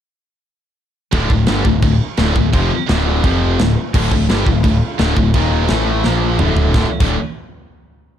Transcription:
1.12 1.29 D1 loud
1.12 1.29 D2 medium
1.12 1.29 A2 medium
1.12 1.31 D3 loud
1.12 kick loud
1.12 china medium
1.30 1.46 D1 medium
1.30 1.44 D2 medium
1.30 1.45 A2 medium
1.30 kick medium
1.46 1.64 G1 medium
1.46 1.65 G2 medium
1.46 1.65 D3 medium
1.46 1.65 G3 medium
1.46 snare loud
1.46 china medium
1.65 1.81 D1 medium
1.65 1.80 D2 medium
1.65 1.80 A2 medium
1.65 kick medium
1.82 1.99 D1 medium
1.82 1.97 D2 medium
1.82 1.97 A2 medium
1.82 kick loud
1.82 china medium
2.17 2.35 D1 medium
2.17 2.35 D2 medium
2.17 2.35 A2 loud
2.17 2.36 D3 loud
2.17 snare loud
2.17 china medium
2.36 2.52 D1 medium
2.36 2.50 D2 medium
2.36 2.51 A2 medium
2.36 kick medium
2.53 2.70 F1 loud
2.53 2.70 F2 medium
2.53 2.71 C3 medium
2.53 2.70 F3 loud
2.53 kick loud
2.53 china medium
2.89 3.22 D1 medium
2.89 3.23 D2 medium
2.89 3.23 A2 loud
2.89 3.24 D3 medium
2.89 snare loud
2.89 china medium
3.24 3.56 F1 loud
3.24 3.59 F2 medium
3.24 3.59 C3 loud
3.24 3.59 F3 loud
3.24 kick loud
3.24 china medium
3.59 3.76 D1 medium
3.59 3.73 D2 medium
3.59 3.73 A2 medium
3.59 snare loud
3.59 china medium
3.94 4.10 D1 loud
3.94 4.12 D2 loud
3.94 4.11 A2 medium
3.94 5.34 D3 medium
3.94 4.12 D3 loud
3.94 5.34 A3 medium
3.94 5.34 E4 medium
3.94 5.69 F4 medium
3.94 kick loud
3.94 crash loud
3.94 china medium
4.12 4.28 D1 medium
4.12 4.27 D2 medium
4.12 4.26 A2 medium
4.12 kick loud
4.29 4.45 G1 medium
4.29 4.46 G2 medium
4.29 4.46 D3 medium
4.29 4.46 G3 loud
4.29 snare loud
4.29 china medium
4.46 4.63 D1 medium
4.46 4.61 D2 medium
4.46 4.61 A2 medium
4.46 kick medium
4.63 4.80 D1 medium
4.63 4.78 D2 medium
4.63 4.78 A2 medium
4.63 kick medium
4.63 china medium
4.99 5.16 D1 medium
4.99 5.16 D2 loud
4.99 5.16 A2 loud
4.99 5.17 D3 loud
4.99 snare loud
4.99 china medium
5.17 5.33 D1 medium
5.17 5.31 D2 medium
5.17 5.32 A2 medium
5.17 kick medium
5.34 5.67 D#1 loud
5.34 5.70 D#2 medium
5.34 5.70 A#2 medium
5.34 5.70 D#3 medium
5.34 5.70 D#3 loud
5.34 5.69 A#3 medium
5.34 5.69 D#5 medium
5.34 kick loud
5.34 china medium
5.68 6.03 A1 medium
5.68 6.04 A2 medium
5.68 6.04 E3 medium
5.68 6.04 A3 loud
5.68 6.05 A3 medium
5.68 6.04 E4 medium
5.68 6.05 A4 medium
5.68 6.04 A5 medium
5.68 snare loud
5.68 china medium
6.04 6.38 A#1 loud
6.04 6.40 A#2 loud
6.04 6.40 F3 loud
6.04 6.39 A#3 medium
6.04 6.40 A#3 loud
6.04 6.39 F4 medium
6.04 6.39 C5 medium
6.04 6.39 A#5 medium
6.04 snare medium
6.39 6.72 D1 loud
6.39 6.74 D2 medium
6.39 6.74 A2 loud
6.39 6.74 D3 medium
6.39 6.74 D4 medium
6.39 6.74 A4 medium
6.39 6.74 E5 medium
6.39 6.74 F5 medium
6.39 mid tom loud
6.57 floor tom loud
6.74 6.84 D1 loud
6.74 6.85 D2 medium
6.74 6.85 A2 loud
6.74 6.86 D3 loud
6.74 6.91 D4 medium
6.74 6.91 A4 medium
6.74 6.91 E5 medium
6.74 6.91 F5 medium
6.74 kick loud
6.74 snare medium
7.00 7.16 D1 medium
7.00 7.14 D2 medium
7.00 7.15 A2 loud
7.00 7.15 D3 loud
7.00 kick loud
7.00 crash loud

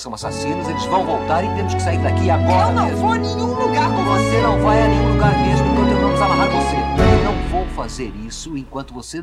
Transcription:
0.22 3.52 F#1 soft
0.22 0.81 F#2 medium
0.22 3.52 F#2 soft
0.22 1.85 F#3 soft
0.22 1.85 A3 soft
0.22 1.85 C#4 soft
0.22 0.62 C#4 soft
0.22 0.62 A4 soft
0.22 0.62 A5 medium
0.22 0.66 A5 soft
0.64 1.05 B3 soft
0.64 1.07 B4 soft
0.64 1.05 B4 soft
0.64 1.07 B5 soft
0.64 1.06 B5 medium
1.04 1.49 C#4 soft
1.04 1.67 A4 medium
1.04 1.69 A4 medium
1.04 1.67 A5 medium
1.04 1.70 A5 soft
1.47 2.33 F#4 medium
1.68 1.89 F#4 soft
1.68 1.79 F#4 soft
1.68 1.89 F#5 medium
1.68 1.89 F#5 soft
1.89 3.52 G#3 soft
1.89 3.52 B3 soft
1.89 3.32 E4 medium
1.89 3.32 E4 soft
1.89 3.34 E5 medium
1.89 3.32 E5 medium
2.31 2.73 E4 medium
2.73 3.95 B3 medium
3.55 4.38 A1 medium
3.55 4.38 A2 medium
3.55 4.39 A3 medium
3.55 4.36 A3 medium
3.55 4.38 C#4 medium
3.55 4.36 C#4 medium
3.55 3.94 A4 medium
3.55 3.95 A4 medium
3.55 3.94 A5 medium
3.55 3.98 A5 medium
3.97 4.38 C#4 medium
3.97 4.40 C#5 medium
3.97 4.39 C#5 medium
3.97 4.41 C#6 medium
3.97 4.39 C#6 medium
4.38 5.24 B1 medium
4.38 5.24 B2 medium
4.38 5.24 G#3 medium
4.38 5.20 G#3 medium
4.38 5.20 D4 medium
4.38 5.22 D4 medium
4.38 5.24 D4 medium
4.38 4.69 B4 medium
4.38 4.48 B4 medium
4.38 4.47 B5 medium
4.38 4.67 B5 medium
4.66 4.95 A4 medium
4.66 4.96 A4 medium
4.66 4.94 A5 medium
4.94 5.23 G#4 medium
4.94 5.22 G#4 medium
4.94 5.01 G#5 medium
4.94 5.23 G#5 medium
5.23 6.75 C#2 medium
5.23 5.84 C#3 medium
5.23 6.74 C#3 medium
5.23 6.08 F#3 medium
5.23 6.06 F#3 medium
5.23 6.73 B3 medium
5.23 6.51 C#4 medium
5.23 5.36 G#4 medium
5.23 5.52 G#4 medium
5.23 5.54 G#5 medium
5.23 5.52 G#5 medium
5.51 5.81 A4 medium
5.51 5.65 A4 medium
5.51 5.80 A5 medium
5.51 5.82 A5 medium
5.79 6.09 B4 medium
5.79 6.11 B4 medium
5.79 6.11 B5 medium
5.79 6.09 B5 medium
6.09 6.74 F3 medium
6.09 6.77 F3 medium
6.09 6.56 C#5 medium
6.09 6.54 C#5 medium
6.09 6.52 C#6 medium
6.09 6.53 C#6 loud
6.52 6.76 F4 medium
6.52 6.98 G#4 medium
6.52 6.98 G#5 medium
6.52 6.97 G#5 medium
6.97 7.22 F#1 medium
6.97 7.23 F#2 medium
6.97 7.19 F#2 medium
6.97 7.23 F#3 medium
6.97 7.17 A3 medium
6.97 7.23 A3 medium
6.97 7.17 C#4 medium
6.97 7.16 F#4 medium
6.97 7.23 F#4 medium
6.97 7.22 A4 medium
6.97 7.22 F#5 medium
6.97 concert bass drum medium
6.97 crash medium

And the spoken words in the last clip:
são assassinos, eles vão voltar e temos que sair daqui agora Eu não mesmo. vou a nenhum lugar com você. Você não vai a nenhum lugar mesmo enquanto eu não desamarrar você. E não vou fazer isso enquanto você